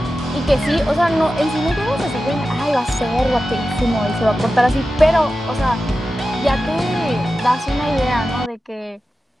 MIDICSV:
0, 0, Header, 1, 5, 480
1, 0, Start_track
1, 0, Tempo, 601202
1, 622, Time_signature, 4, 2, 24, 8
1, 6756, End_track
2, 0, Start_track
2, 0, Title_t, "Lead electric guitar"
2, 0, Program_c, 0, 29
2, 0, Note_on_c, 0, 85, 107
2, 598, Note_off_c, 0, 85, 0
2, 1128, Note_on_c, 0, 80, 121
2, 1232, Note_off_c, 0, 80, 0
2, 1246, Note_on_c, 0, 78, 95
2, 1365, Note_off_c, 0, 78, 0
2, 1365, Note_on_c, 0, 80, 90
2, 1471, Note_off_c, 0, 80, 0
2, 1485, Note_on_c, 0, 80, 118
2, 1591, Note_off_c, 0, 80, 0
2, 1604, Note_on_c, 0, 78, 95
2, 1710, Note_off_c, 0, 78, 0
2, 1720, Note_on_c, 0, 80, 96
2, 1828, Note_off_c, 0, 80, 0
2, 1840, Note_on_c, 0, 80, 93
2, 1948, Note_off_c, 0, 80, 0
2, 1956, Note_on_c, 0, 78, 103
2, 2066, Note_off_c, 0, 78, 0
2, 2072, Note_on_c, 0, 80, 105
2, 2178, Note_off_c, 0, 80, 0
2, 2188, Note_on_c, 0, 80, 95
2, 2302, Note_off_c, 0, 80, 0
2, 2307, Note_on_c, 0, 78, 108
2, 2421, Note_off_c, 0, 78, 0
2, 2424, Note_on_c, 0, 80, 82
2, 2547, Note_off_c, 0, 80, 0
2, 2547, Note_on_c, 0, 78, 112
2, 3476, Note_off_c, 0, 78, 0
2, 4949, Note_on_c, 0, 80, 111
2, 5060, Note_off_c, 0, 80, 0
2, 5063, Note_on_c, 0, 78, 96
2, 5193, Note_off_c, 0, 78, 0
2, 5193, Note_on_c, 0, 80, 101
2, 5303, Note_off_c, 0, 80, 0
2, 5313, Note_on_c, 0, 80, 94
2, 5449, Note_off_c, 0, 80, 0
2, 5449, Note_on_c, 0, 78, 106
2, 5540, Note_off_c, 0, 78, 0
2, 5543, Note_on_c, 0, 80, 108
2, 5658, Note_off_c, 0, 80, 0
2, 5671, Note_on_c, 0, 80, 103
2, 5781, Note_off_c, 0, 80, 0
2, 5787, Note_on_c, 0, 78, 110
2, 5899, Note_off_c, 0, 78, 0
2, 5899, Note_on_c, 0, 80, 117
2, 6016, Note_off_c, 0, 80, 0
2, 6025, Note_on_c, 0, 80, 100
2, 6138, Note_off_c, 0, 80, 0
2, 6146, Note_on_c, 0, 78, 96
2, 6257, Note_off_c, 0, 78, 0
2, 6260, Note_on_c, 0, 80, 90
2, 6363, Note_off_c, 0, 80, 0
2, 6363, Note_on_c, 0, 78, 126
2, 6756, Note_off_c, 0, 78, 0
2, 6756, End_track
3, 0, Start_track
3, 0, Title_t, "Distorted electric guitar"
3, 0, Program_c, 1, 30
3, 0, Note_on_c, 1, 40, 88
3, 0, Note_on_c, 1, 47, 110
3, 0, Note_on_c, 1, 52, 115
3, 373, Note_off_c, 1, 40, 0
3, 377, Note_off_c, 1, 47, 0
3, 379, Note_off_c, 1, 52, 0
3, 380, Note_on_c, 1, 49, 89
3, 382, Note_on_c, 1, 56, 105
3, 387, Note_on_c, 1, 61, 114
3, 614, Note_off_c, 1, 49, 0
3, 615, Note_off_c, 1, 56, 0
3, 615, Note_on_c, 1, 45, 96
3, 617, Note_off_c, 1, 61, 0
3, 621, Note_on_c, 1, 52, 105
3, 621, Note_on_c, 1, 57, 120
3, 851, Note_off_c, 1, 45, 0
3, 855, Note_off_c, 1, 52, 0
3, 855, Note_off_c, 1, 57, 0
3, 862, Note_on_c, 1, 47, 102
3, 868, Note_on_c, 1, 54, 95
3, 870, Note_on_c, 1, 59, 101
3, 1334, Note_off_c, 1, 47, 0
3, 1337, Note_on_c, 1, 45, 88
3, 1338, Note_off_c, 1, 54, 0
3, 1340, Note_off_c, 1, 59, 0
3, 1343, Note_on_c, 1, 52, 104
3, 1346, Note_on_c, 1, 57, 116
3, 1573, Note_off_c, 1, 45, 0
3, 1576, Note_off_c, 1, 52, 0
3, 1577, Note_off_c, 1, 57, 0
3, 1588, Note_on_c, 1, 47, 98
3, 1594, Note_on_c, 1, 54, 106
3, 1599, Note_on_c, 1, 59, 122
3, 1819, Note_off_c, 1, 47, 0
3, 1821, Note_off_c, 1, 54, 0
3, 1824, Note_off_c, 1, 59, 0
3, 1827, Note_on_c, 1, 45, 75
3, 1827, Note_on_c, 1, 52, 82
3, 2017, Note_off_c, 1, 45, 0
3, 2017, Note_off_c, 1, 52, 0
3, 2298, Note_on_c, 1, 45, 94
3, 2306, Note_on_c, 1, 52, 103
3, 2311, Note_on_c, 1, 57, 108
3, 2533, Note_off_c, 1, 45, 0
3, 2537, Note_off_c, 1, 52, 0
3, 2539, Note_off_c, 1, 57, 0
3, 2544, Note_on_c, 1, 42, 100
3, 2551, Note_on_c, 1, 49, 106
3, 2553, Note_on_c, 1, 54, 120
3, 3008, Note_off_c, 1, 42, 0
3, 3011, Note_on_c, 1, 45, 106
3, 3015, Note_off_c, 1, 49, 0
3, 3018, Note_on_c, 1, 52, 107
3, 3019, Note_off_c, 1, 54, 0
3, 3022, Note_on_c, 1, 57, 117
3, 3489, Note_off_c, 1, 45, 0
3, 3493, Note_off_c, 1, 52, 0
3, 3495, Note_off_c, 1, 57, 0
3, 3499, Note_on_c, 1, 47, 88
3, 3502, Note_on_c, 1, 54, 106
3, 3510, Note_on_c, 1, 59, 99
3, 3733, Note_off_c, 1, 47, 0
3, 3734, Note_off_c, 1, 54, 0
3, 3738, Note_on_c, 1, 50, 102
3, 3739, Note_off_c, 1, 59, 0
3, 3745, Note_on_c, 1, 57, 101
3, 3748, Note_on_c, 1, 62, 123
3, 3965, Note_off_c, 1, 57, 0
3, 3973, Note_off_c, 1, 50, 0
3, 3975, Note_on_c, 1, 57, 103
3, 3977, Note_off_c, 1, 62, 0
3, 3981, Note_on_c, 1, 64, 109
3, 3982, Note_on_c, 1, 69, 106
3, 4450, Note_off_c, 1, 57, 0
3, 4451, Note_on_c, 1, 45, 97
3, 4453, Note_off_c, 1, 64, 0
3, 4454, Note_off_c, 1, 69, 0
3, 4462, Note_on_c, 1, 52, 114
3, 4468, Note_on_c, 1, 57, 101
3, 4686, Note_off_c, 1, 45, 0
3, 4689, Note_on_c, 1, 47, 93
3, 4694, Note_off_c, 1, 52, 0
3, 4697, Note_off_c, 1, 57, 0
3, 4698, Note_on_c, 1, 54, 101
3, 4701, Note_on_c, 1, 59, 105
3, 5167, Note_off_c, 1, 47, 0
3, 5170, Note_on_c, 1, 45, 93
3, 5171, Note_off_c, 1, 54, 0
3, 5173, Note_off_c, 1, 59, 0
3, 5178, Note_on_c, 1, 52, 100
3, 5184, Note_on_c, 1, 57, 96
3, 5408, Note_off_c, 1, 45, 0
3, 5411, Note_off_c, 1, 52, 0
3, 5415, Note_off_c, 1, 57, 0
3, 5420, Note_on_c, 1, 47, 99
3, 5424, Note_on_c, 1, 54, 103
3, 5428, Note_on_c, 1, 59, 118
3, 5652, Note_off_c, 1, 47, 0
3, 5654, Note_off_c, 1, 54, 0
3, 5656, Note_off_c, 1, 59, 0
3, 5664, Note_on_c, 1, 45, 75
3, 5667, Note_on_c, 1, 52, 89
3, 5854, Note_off_c, 1, 45, 0
3, 5855, Note_off_c, 1, 52, 0
3, 6140, Note_on_c, 1, 45, 103
3, 6143, Note_on_c, 1, 52, 106
3, 6145, Note_on_c, 1, 57, 113
3, 6371, Note_off_c, 1, 45, 0
3, 6373, Note_off_c, 1, 52, 0
3, 6374, Note_on_c, 1, 42, 106
3, 6375, Note_off_c, 1, 57, 0
3, 6385, Note_on_c, 1, 49, 111
3, 6389, Note_on_c, 1, 54, 121
3, 6756, Note_off_c, 1, 42, 0
3, 6756, Note_off_c, 1, 49, 0
3, 6756, Note_off_c, 1, 54, 0
3, 6756, End_track
4, 0, Start_track
4, 0, Title_t, "Picked electric bass"
4, 0, Program_c, 2, 34
4, 0, Note_on_c, 2, 28, 105
4, 350, Note_off_c, 2, 28, 0
4, 379, Note_on_c, 2, 37, 101
4, 604, Note_off_c, 2, 37, 0
4, 623, Note_on_c, 2, 33, 95
4, 846, Note_off_c, 2, 33, 0
4, 869, Note_on_c, 2, 35, 103
4, 1314, Note_off_c, 2, 35, 0
4, 1342, Note_on_c, 2, 33, 105
4, 1566, Note_off_c, 2, 33, 0
4, 1590, Note_on_c, 2, 35, 100
4, 1810, Note_off_c, 2, 35, 0
4, 1837, Note_on_c, 2, 33, 88
4, 2053, Note_off_c, 2, 33, 0
4, 2306, Note_on_c, 2, 33, 107
4, 2528, Note_off_c, 2, 33, 0
4, 2544, Note_on_c, 2, 30, 85
4, 2991, Note_off_c, 2, 30, 0
4, 3023, Note_on_c, 2, 33, 92
4, 3470, Note_off_c, 2, 33, 0
4, 3490, Note_on_c, 2, 35, 98
4, 3719, Note_off_c, 2, 35, 0
4, 3742, Note_on_c, 2, 38, 112
4, 3965, Note_off_c, 2, 38, 0
4, 3984, Note_on_c, 2, 45, 87
4, 4430, Note_off_c, 2, 45, 0
4, 4460, Note_on_c, 2, 33, 99
4, 4683, Note_off_c, 2, 33, 0
4, 4701, Note_on_c, 2, 35, 101
4, 5148, Note_off_c, 2, 35, 0
4, 5179, Note_on_c, 2, 33, 104
4, 5398, Note_off_c, 2, 33, 0
4, 5403, Note_on_c, 2, 35, 100
4, 5634, Note_off_c, 2, 35, 0
4, 5641, Note_on_c, 2, 33, 87
4, 5872, Note_off_c, 2, 33, 0
4, 6133, Note_on_c, 2, 33, 100
4, 6359, Note_off_c, 2, 33, 0
4, 6373, Note_on_c, 2, 30, 99
4, 6756, Note_off_c, 2, 30, 0
4, 6756, End_track
5, 0, Start_track
5, 0, Title_t, "Drums"
5, 30, Note_on_c, 9, 38, 36
5, 110, Note_off_c, 9, 38, 0
5, 146, Note_on_c, 9, 49, 103
5, 226, Note_off_c, 9, 49, 0
5, 383, Note_on_c, 9, 36, 105
5, 384, Note_on_c, 9, 49, 106
5, 463, Note_off_c, 9, 36, 0
5, 463, Note_off_c, 9, 49, 0
5, 624, Note_on_c, 9, 36, 115
5, 624, Note_on_c, 9, 49, 96
5, 703, Note_off_c, 9, 36, 0
5, 704, Note_off_c, 9, 49, 0
5, 862, Note_on_c, 9, 49, 67
5, 942, Note_off_c, 9, 49, 0
5, 1102, Note_on_c, 9, 49, 91
5, 1182, Note_off_c, 9, 49, 0
5, 1345, Note_on_c, 9, 36, 105
5, 1348, Note_on_c, 9, 49, 66
5, 1424, Note_off_c, 9, 36, 0
5, 1428, Note_off_c, 9, 49, 0
5, 1586, Note_on_c, 9, 49, 92
5, 1594, Note_on_c, 9, 38, 117
5, 1666, Note_off_c, 9, 49, 0
5, 1674, Note_off_c, 9, 38, 0
5, 1826, Note_on_c, 9, 49, 68
5, 1906, Note_off_c, 9, 49, 0
5, 1954, Note_on_c, 9, 38, 36
5, 2034, Note_off_c, 9, 38, 0
5, 2068, Note_on_c, 9, 49, 97
5, 2148, Note_off_c, 9, 49, 0
5, 2305, Note_on_c, 9, 36, 114
5, 2305, Note_on_c, 9, 49, 66
5, 2384, Note_off_c, 9, 49, 0
5, 2385, Note_off_c, 9, 36, 0
5, 2545, Note_on_c, 9, 36, 110
5, 2547, Note_on_c, 9, 49, 86
5, 2625, Note_off_c, 9, 36, 0
5, 2627, Note_off_c, 9, 49, 0
5, 2787, Note_on_c, 9, 49, 66
5, 2867, Note_off_c, 9, 49, 0
5, 3023, Note_on_c, 9, 36, 116
5, 3024, Note_on_c, 9, 49, 92
5, 3103, Note_off_c, 9, 36, 0
5, 3104, Note_off_c, 9, 49, 0
5, 3269, Note_on_c, 9, 49, 63
5, 3349, Note_off_c, 9, 49, 0
5, 3504, Note_on_c, 9, 49, 89
5, 3512, Note_on_c, 9, 38, 116
5, 3583, Note_off_c, 9, 49, 0
5, 3591, Note_off_c, 9, 38, 0
5, 3744, Note_on_c, 9, 36, 116
5, 3747, Note_on_c, 9, 49, 70
5, 3823, Note_off_c, 9, 36, 0
5, 3827, Note_off_c, 9, 49, 0
5, 3984, Note_on_c, 9, 36, 125
5, 3993, Note_on_c, 9, 49, 95
5, 4064, Note_off_c, 9, 36, 0
5, 4073, Note_off_c, 9, 49, 0
5, 4226, Note_on_c, 9, 49, 63
5, 4306, Note_off_c, 9, 49, 0
5, 4461, Note_on_c, 9, 36, 110
5, 4466, Note_on_c, 9, 49, 96
5, 4541, Note_off_c, 9, 36, 0
5, 4546, Note_off_c, 9, 49, 0
5, 4702, Note_on_c, 9, 36, 115
5, 4705, Note_on_c, 9, 49, 74
5, 4781, Note_off_c, 9, 36, 0
5, 4785, Note_off_c, 9, 49, 0
5, 4939, Note_on_c, 9, 49, 100
5, 5019, Note_off_c, 9, 49, 0
5, 5177, Note_on_c, 9, 36, 106
5, 5177, Note_on_c, 9, 49, 75
5, 5257, Note_off_c, 9, 36, 0
5, 5257, Note_off_c, 9, 49, 0
5, 5414, Note_on_c, 9, 49, 103
5, 5422, Note_on_c, 9, 38, 121
5, 5494, Note_off_c, 9, 49, 0
5, 5502, Note_off_c, 9, 38, 0
5, 5656, Note_on_c, 9, 49, 67
5, 5735, Note_off_c, 9, 49, 0
5, 5788, Note_on_c, 9, 38, 34
5, 5868, Note_off_c, 9, 38, 0
5, 5896, Note_on_c, 9, 49, 103
5, 5976, Note_off_c, 9, 49, 0
5, 6134, Note_on_c, 9, 36, 108
5, 6136, Note_on_c, 9, 49, 64
5, 6214, Note_off_c, 9, 36, 0
5, 6216, Note_off_c, 9, 49, 0
5, 6375, Note_on_c, 9, 36, 108
5, 6376, Note_on_c, 9, 49, 90
5, 6455, Note_off_c, 9, 36, 0
5, 6456, Note_off_c, 9, 49, 0
5, 6618, Note_on_c, 9, 49, 66
5, 6698, Note_off_c, 9, 49, 0
5, 6756, End_track
0, 0, End_of_file